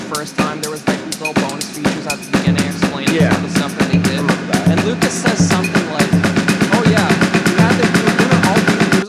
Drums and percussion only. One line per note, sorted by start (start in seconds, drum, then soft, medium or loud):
0.15 closed hi-hat loud
0.15 shaker medium
0.27 shaker medium
0.39 kick loud
0.39 snare medium
0.39 claves medium
0.39 shaker medium
0.64 closed hi-hat loud
0.64 shaker medium
0.76 shaker medium
0.88 kick loud
0.88 snare medium
0.88 shaker medium
1.12 closed hi-hat loud
1.12 shaker medium
1.25 claves medium
1.25 shaker medium
1.37 kick loud
1.37 snare medium
1.37 shaker medium
1.49 closed hi-hat medium
1.61 closed hi-hat loud
1.61 shaker medium
1.74 shaker medium
1.85 kick loud
1.85 snare medium
1.85 shaker medium
2.10 closed hi-hat loud
2.10 claves medium
2.10 shaker medium
2.23 shaker medium
2.34 kick loud
2.34 snare medium
2.34 shaker medium
2.47 low conga medium
2.59 snare medium
2.59 closed hi-hat loud
2.59 shaker medium
2.71 shaker medium
2.83 kick loud
2.83 snare medium
2.83 shaker medium
3.07 snare medium
3.07 closed hi-hat loud
3.07 claves medium
3.07 shaker medium
3.20 low conga medium
3.20 shaker medium
3.32 kick loud
3.32 snare medium
3.32 shaker medium
3.56 snare medium
3.56 closed hi-hat loud
3.56 shaker medium
3.69 shaker medium
3.81 kick loud
3.81 snare medium
3.81 shaker medium
3.93 low conga loud
3.93 claves medium
4.05 snare medium
4.05 closed hi-hat loud
4.05 shaker medium
4.18 shaker medium
4.29 kick loud
4.29 snare medium
4.29 shaker medium
4.54 snare medium
4.54 closed hi-hat loud
4.54 shaker medium
4.66 low conga loud
4.66 shaker medium
4.78 kick loud
4.78 snare medium
4.78 claves medium
4.78 shaker medium
5.03 snare medium
5.03 closed hi-hat loud
5.03 shaker medium
5.15 shaker medium
5.27 kick loud
5.27 snare medium
5.27 shaker medium
5.40 low conga loud
5.51 snare medium
5.51 closed hi-hat loud
5.51 shaker medium
5.64 claves medium
5.64 shaker medium
5.76 kick loud
5.76 snare medium
5.76 shaker medium
6.00 snare medium
6.00 closed hi-hat loud
6.00 shaker medium
6.13 low conga medium
6.13 shaker medium
6.25 kick loud
6.25 snare medium
6.25 shaker medium
6.37 snare medium
6.49 snare medium
6.49 closed hi-hat loud
6.49 claves medium
6.49 shaker medium
6.62 snare medium
6.62 shaker medium
6.73 kick loud
6.73 snare medium
6.73 shaker medium
6.86 snare medium
6.86 low conga medium
6.98 snare medium
6.98 closed hi-hat loud
6.98 shaker medium
7.10 snare medium
7.10 shaker medium
7.22 kick loud
7.22 snare loud
7.22 shaker medium
7.35 snare medium
7.35 claves medium
7.47 snare medium
7.47 closed hi-hat loud
7.47 shaker medium
7.59 snare medium
7.59 low conga loud
7.59 shaker medium
7.71 kick loud
7.71 snare loud
7.71 shaker medium
7.83 snare medium
7.95 snare loud
7.95 closed hi-hat loud
7.95 shaker medium
8.08 snare medium
8.08 shaker medium
8.20 kick loud
8.20 snare loud
8.20 claves medium
8.20 shaker medium
8.32 snare medium
8.32 low conga medium
8.44 snare loud
8.44 closed hi-hat loud
8.44 shaker medium
8.57 snare medium
8.57 shaker medium
8.68 kick loud
8.68 snare loud
8.68 shaker medium
8.81 snare medium
8.93 snare loud
8.93 closed hi-hat loud
8.93 shaker medium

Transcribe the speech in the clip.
first time there was like these little bonus features at the beginning explaining some of the stuff that they did. I remember that. And Lucas says something like, "Oh yeah, we had that. We were gonna all. We there was